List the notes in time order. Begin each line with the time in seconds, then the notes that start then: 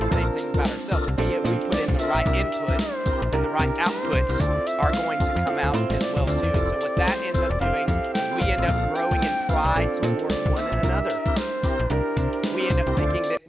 Already playing: A3 C4 E4 G4 A4
0.01 A1 E4 F4 A4 C5, closed hi-hat
0.11 A#1 C4 D4 F4 A4 A#4 A5, kick, closed hi-hat, tambourine
0.38 closed hi-hat, tambourine
0.54 C2 D4 F4 A4 A#4, kick, closed hi-hat
0.65 snare, closed hi-hat, tambourine
0.92 C2 D4 F4 A4 A#4, kick, open hi-hat, tambourine
1.08 C2, closed hi-hat
1.18 A#1 C4 D4 F4 A4, closed hi-hat
1.44 A#2 C4 D4 F4 A4, closed hi-hat, tambourine
1.61 closed hi-hat
1.72 C2 D5, snare, closed hi-hat, tambourine
1.88 C2, kick
1.99 D4 F4 A4 A#4 E5, closed hi-hat, tambourine
2.15 A#1, closed hi-hat
2.25 C2 C4 D4 E4 G4 A#4, kick, closed hi-hat, tambourine
2.52 closed hi-hat, tambourine
2.68 A#1 C4 E4 G4 A#4, kick, closed hi-hat
2.79 C5, snare, closed hi-hat, tambourine
3.06 A#1 C4 E4 G4 A#4, kick, open hi-hat, tambourine
3.22 A#1, closed hi-hat
3.32 C2 D4 E4 G4 A#4, closed hi-hat
3.59 C3 D4 E4 G4 A#4, kick, closed hi-hat, tambourine
3.75 closed hi-hat
3.86 C5, snare, closed hi-hat, tambourine
4.02 C4 E4 G4 A#4
4.13 C2, kick, closed hi-hat, tambourine
4.29 C2 C4 E4 G4 A#4, closed hi-hat
4.39 D2 C4 D4 E4 F4 A4 D5, kick, closed hi-hat, tambourine
4.67 E5, closed hi-hat, tambourine
4.83 F2 C4 D4 F4 A4, kick, closed hi-hat
4.93 F5, snare, closed hi-hat, tambourine
5.20 F2 C4 D4 F4 A4, kick, open hi-hat, tambourine
5.36 F2, closed hi-hat
5.46 C4 E4 F4 A4, closed hi-hat
5.63 D2
5.73 A2 C4 E4 F4 C5, closed hi-hat, tambourine
5.90 A1, snare, closed hi-hat
6.01 D5, snare, closed hi-hat, tambourine
6.17 C2, kick
6.27 D2 C4 D4 F4 A4 D5, open hi-hat, tambourine
6.43 E2, closed hi-hat
6.54 F1 C4 E4 F4 G4 A4, kick, closed hi-hat, tambourine
6.81 closed hi-hat, tambourine
6.97 E1 C4 E4 F4 A4, kick, closed hi-hat
7.07 C5, snare, closed hi-hat, tambourine
7.33 E1 C4 E4 F4 A4 C5, kick, open hi-hat, tambourine
7.50 E1 D5, closed hi-hat
7.61 F1 C4 E4 G4 C5 F5, closed hi-hat
7.87 F2 C4 E4 G4 A4 F5, kick, closed hi-hat, tambourine
8.04 closed hi-hat
8.14 G5, snare, closed hi-hat, tambourine
8.31 C4 E4 F4 A4
8.41 A1 F5, kick, closed hi-hat, tambourine
8.58 A1 C4 E4 F4 A4, closed hi-hat
8.68 A#1 A#3 C4 D4 F4 G#4 A4 F5, kick, closed hi-hat, tambourine
8.76 A4
8.95 G5, closed hi-hat, tambourine
9.11 C2 A#3 D4 F4 A4, kick, closed hi-hat
9.22 snare, closed hi-hat, tambourine
9.49 C2 A#3 D4 F4 A4 F5, kick, open hi-hat, tambourine
9.65 C2 D5, closed hi-hat
9.75 A#1 C4 D4 F4 A4, closed hi-hat
10.02 A#2 C4 D4 F4 A4, closed hi-hat, tambourine
10.19 closed hi-hat
10.30 C2 D5, snare, closed hi-hat, tambourine
10.46 C2, kick
10.56 A#3 D4 F4 A4 E5, closed hi-hat, tambourine
10.72 A#1, closed hi-hat
10.83 C2 C4 D4 E4 G4 A#4, kick, closed hi-hat, tambourine
11.10 closed hi-hat, tambourine
11.26 A#1 C4 E4 G4 A#4, kick, closed hi-hat
11.37 C5, snare, closed hi-hat, tambourine
11.63 A#1 C4 E4 G4 A#4, kick, open hi-hat, tambourine
11.80 A#1, closed hi-hat
11.90 C2 D4 E4 G4 A#4, closed hi-hat
12.16 C3 D4 E4 G4 C5, kick, closed hi-hat, tambourine
12.33 closed hi-hat
12.43 C5, snare, closed hi-hat, tambourine
12.60 C4 E4 G4 A#4
12.70 C2, kick, closed hi-hat, tambourine
12.87 C2 C4 E4 G4 A#4, closed hi-hat
12.97 D2 C4 D4 E4 F4 A4 C5 D5, kick, closed hi-hat, tambourine
13.24 closed hi-hat, tambourine